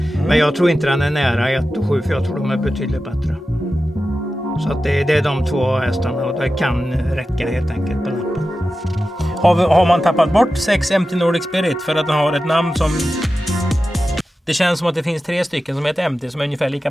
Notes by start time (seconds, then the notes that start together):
Already playing: F#4 F5 C#6
0.14 F#2 G#3 C#4 F4 F#4 A#4 A#5
0.27 C#2
0.38 G#3 C#4 F4 F#4 C#5
0.61 G#3 C#4 F4 F#4 A#4
0.74 D#3 G#3 C#4 F4 F#4 A#4
0.85 G#3 C#4 F4 F#4 A#4
0.98 F#2
1.10 muted fingered electric bass stroke
1.22 F#2
1.33 G#2 C5 F5
1.57 D#2
1.69 F#3 C4 D#4 F4 A#4
1.81 G#2
2.04 F#2 F#3 C4 D#4 F4 A#4
2.18 F#2
2.28 G#3 C#4 D#4 F4 C#5 C6
2.52 G#3 C#4 D#4 F4 C5
2.65 C#2 G#3 C#4 D#4 F4 C5
2.76 G#3 C#4 D#4 F4 C5
2.89 C#2
3.13 C#2
3.24 D#2 F#4 F5 C#6
3.48 A#1
3.59 F#3 C#4 D#4 F4 A#4
3.72 D#2
3.94 F#2 G#3 C#4 F4 F#4 A#4 A#5
4.08 C#2
4.18 G#3 C#4 F4 F#4 C#5
4.42 G#3 C#4 F4 F#4 A#4
4.55 D#3 G#3 C#4 F4 F#4 A#4
4.66 C#2 G#3 C#4 F4 F#4 A#4
4.90 F#2
5.14 G#2 C5 A#5
5.38 D#2
5.50 F#3 C4 D#4 F4 A#4
5.62 G#2
5.85 F#2 F#3 C4 D#4 F4 A#4
5.98 F#2
6.09 G#3 C#4 D#4 F4 C#5 C6
6.33 G#3 C#4 D#4 F4 C5
6.45 C#2 G#3 D#4 C5
6.57 G#3 C#4 D#4 F4 C5
6.70 C#2
6.94 C#2
7.04 D#2 F#4 F5 C#6
7.29 A#1
7.41 F#3 C#4 D#4 F4 A#4
7.52 D#2
7.76 F#2 G#3 C#4 F4 F#4 A#4 A#5
7.89 C#2
7.99 G#3 C#4 F4 F#4 C#5
8.23 G#3 C#4 F4 F#4 A#4
8.36 D#3 G#3 C#4 F4 F#4 A#4
8.47 G#3 C#4 F4 F#4 A#4
8.60 F#2
8.72 muted fingered electric bass stroke
8.84 F#2
8.95 G#2 C5
9.19 D#2
9.31 F#3 C4 D#4 F4 A#4
9.43 G#2
9.66 F#2 F#3 C4 D#4 F4 A#4
9.80 F#2
9.90 G#3 C#4 D#4 F4 C#5 C6
10.13 G#3 C#4 D#4 F4 C5
10.26 C#2 G#3 C#4 D#4 F4 C5
10.37 G#3 C#4 D#4 F4 C5
10.51 C#2
10.75 C#2
10.85 F#4 F5 C#6
11.57 F5 A#5
12.75 G#2 F#3 A#3 C4 D#4 F4 C5 F5 A#5, kick, closed hi-hat, crash, maracas
12.89 closed hi-hat
12.99 D#2, open hi-hat, maracas
13.12 F#3 A#3 C4 D#4 F4, closed hi-hat, maracas
13.23 G#2, kick, clap, closed hi-hat, maracas
13.36 closed hi-hat
13.47 F#2 F#3 A#3 C4 D#4 F4, open hi-hat, maracas
13.60 F#2, closed hi-hat, maracas
13.71 G#3 C4 C#4 D#4 G#4 C#5 F5 C6, kick, closed hi-hat, maracas
13.84 closed hi-hat
13.95 G#3 C4 C#4 D#4 F4, kick, open hi-hat, maracas
14.07 C#2 G#3 C4 C#4 D#4 F4, closed hi-hat, maracas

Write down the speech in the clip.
Mm. Men jag tror inte den är nära 1 och 7 för jag tror de är betydligt bättre. Så att det, det är de två hästarna och det kan räcka helt enkelt på lappen. Har, vi, har man tappat bort 6 MT Nordic Spirit för att den har ett namn som det känns som att det finns tre stycken som heter MT som är ungefär lika